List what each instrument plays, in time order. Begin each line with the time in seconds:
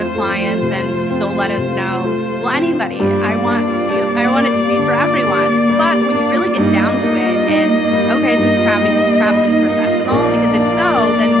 Already playing: felt piano F2 C4, cello A3, viola F4, violin C5
0.14 felt piano F4 A4, vibraphone A4
0.37 vibraphone A4
0.61 felt piano C3, vibraphone F4
0.86 vibraphone F5
1.10 felt piano C4, vibraphone F4
1.34 vibraphone A4
1.57 felt piano C3, vibraphone F5
1.82 vibraphone F4
2.05 felt piano F4 A4, vibraphone C5
2.29 vibraphone A4
2.53 felt piano C4, vibraphone F4
2.76 vibraphone F5
2.98 felt piano G2, viola G3, cello A#3, vibraphone G4, violin D5
3.21 viola A#3, vibraphone F5
3.45 felt piano A#3, viola D4, vibraphone D5
3.67 viola F4, vibraphone F5
3.89 viola D4, vibraphone G4, felt piano D5
4.12 viola A#3, vibraphone F5
4.35 viola G3, felt piano A#3, vibraphone A#4
4.56 viola A#3, vibraphone G4
4.78 felt piano D3, viola D4, vibraphone D5
5.02 viola F4
5.24 felt piano A#3, viola D4, vibraphone G4
5.48 viola A#3, vibraphone A#4
5.69 viola G3, felt piano D5
5.91 viola A#3, vibraphone G4
6.12 felt piano A#3, viola D4, vibraphone F5
6.34 viola F4
6.56 felt piano G2, viola G3, cello A#3, vibraphone D#4, violin D#5
6.78 viola A#3, vibraphone D#5
7.02 felt piano A#3, viola D#4, vibraphone A#4
7.24 viola F4, vibraphone D#5
7.47 vibraphone D#4, viola D#4, felt piano D#5
7.69 viola A#3, vibraphone D#5
7.91 viola G3, felt piano A#3, vibraphone G4
8.13 viola A#3, vibraphone D#4
8.35 felt piano G2, viola D#4, vibraphone A#4
8.57 viola F4
8.79 felt piano G3, viola D#4, vibraphone D#4
8.99 viola A#3, vibraphone G4
9.22 viola G3, felt piano D#5
9.45 viola A#3, vibraphone D#4
9.66 felt piano A#3, viola D#4, vibraphone D#5
9.86 viola F4
10.07 felt piano A#1, viola F3, cello A#3, vibraphone A#4, violin D5
10.30 viola A#3, vibraphone A#5
10.51 felt piano A#3, viola D4, vibraphone F5
10.72 viola F4, vibraphone A#5
10.94 viola D4, vibraphone A#4, felt piano D5
11.15 viola A#3, vibraphone A#5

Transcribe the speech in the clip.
of clients and they'll let us know well anybody i want you know, i want it to be for everyone. But when you really get down to it it's okay is this traveling traveling professional? Because if so then